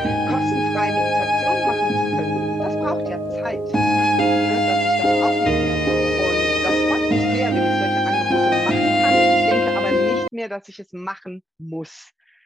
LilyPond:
<<
  \new Staff \with { instrumentName = "Violin" } { \time 4/4 \key aes \major \tempo 4 = 72 aes''2. r4 | aes''8 f''4. ees''2 | f''8 g''8. aes''16 g''16 ees''16 f''4 c''4 | }
  \new Staff \with { instrumentName = "Grand piano" } { \time 4/4 \key aes \major aes,16 ees16 aes'16 ees''16 c''16 ees''16 c''16 aes'16 aes,16 ees16 aes'16 ees''16 c''16 ees''16 c''16 aes'16 | aes,8 <ees' aes' c''>4 <ees' aes' c''>8 ees,8 <ees' aes' c''>4 <ees' aes' c''>8 | aes,8 <c' f' c''>4 <c' f' c''>8 aes,8 <c' f' c''>4 <c' f' c''>8 | }
>>